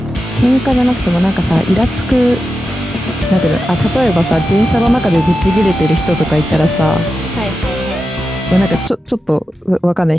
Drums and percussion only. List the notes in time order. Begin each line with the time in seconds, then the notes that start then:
0.16 kick, snare
0.44 snare, open hi-hat
0.72 kick
1.00 kick, open hi-hat
1.56 snare, open hi-hat
1.83 kick
2.11 kick, open hi-hat
2.39 snare
2.68 snare
2.94 snare
3.08 snare
3.21 kick, crash
3.49 crash
3.76 crash
4.03 crash
4.31 snare, crash
4.59 crash
4.86 kick, crash
5.15 crash
5.42 kick, crash
5.70 crash
5.97 kick, crash
6.26 snare, crash
6.52 snare, crash
6.80 crash
7.07 crash
7.35 crash
7.62 kick, crash
7.91 crash
8.18 crash
8.45 crash
8.73 snare, crash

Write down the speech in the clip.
喧嘩じゃなくてもなんかさイラつくなんていうの？あ例えばさ電車の中でブチギレてる人とかいたらさはいはいはい。まあなんかちょちょっとわわかんない。